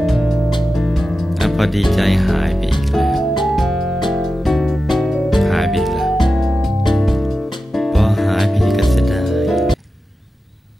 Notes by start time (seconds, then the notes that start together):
Already playing: E3 A3 D4
0.08 A#1 A#2, kick, closed hi-hat
0.14 D5
0.30 closed hi-hat
0.52 cross-stick, closed hi-hat
0.74 E3 A3 D4, closed hi-hat
0.96 F2, kick, closed hi-hat
1.18 closed hi-hat
1.40 G1 E3 A3 D4, cross-stick, closed hi-hat
1.61 closed hi-hat
1.83 F#1 F#3 A#3 E4 G#4, kick, cross-stick, closed hi-hat
2.06 closed hi-hat
2.28 A#3 E4 G#4, closed hi-hat
2.49 closed hi-hat
2.71 C#2 C#3, kick, cross-stick, closed hi-hat
2.93 A#3 E4 G#4 F#5, closed hi-hat
3.14 C#2 E5, closed hi-hat
3.36 A3 G4 G#5, cross-stick, closed hi-hat
3.58 F1 F3 F5, kick, closed hi-hat
3.80 closed hi-hat
4.02 A3 E4 G4, cross-stick, closed hi-hat
4.24 closed hi-hat
4.45 D2 D3 C4 D#4 F#4, kick, closed hi-hat
4.68 closed hi-hat
4.89 A1 C4 D#4 F#4 D#5, cross-stick, closed hi-hat
5.11 C#5, closed hi-hat
5.32 G1 G3 A#3 F4 A4 D5, kick, cross-stick, closed hi-hat
5.55 F5, closed hi-hat
5.76 A#3 F4 A4 A5, closed hi-hat
5.98 F#5, closed hi-hat
6.20 C2 C3 A#3 C#4 E4 G5, kick, cross-stick, closed hi-hat
6.42 closed hi-hat
6.64 G2, closed hi-hat
6.85 A3 D4 E4, kick, cross-stick, closed hi-hat
7.08 C2 C3, kick, closed hi-hat
7.30 closed hi-hat
7.52 cross-stick, closed hi-hat
7.74 A3 D4 E4, closed hi-hat
7.95 G2 G3, kick, closed hi-hat
8.17 A3 D4 E4, closed hi-hat
8.39 cross-stick, closed hi-hat
8.60 A3 D4 F4 G4 A4 D5, closed hi-hat
8.82 B1 B2 C#4 C#5, kick, cross-stick, closed hi-hat
9.04 closed hi-hat
9.26 D4 A4 B4 D5, closed hi-hat
9.47 G#3 D4 E4 F4 B4 D5 F5, closed hi-hat
9.69 A#1 A#2, kick, cross-stick, closed hi-hat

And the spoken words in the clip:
อพอดีใจหายไปอีกแล้วหายไปอีกแล้วพอหายไปก็เสียดาย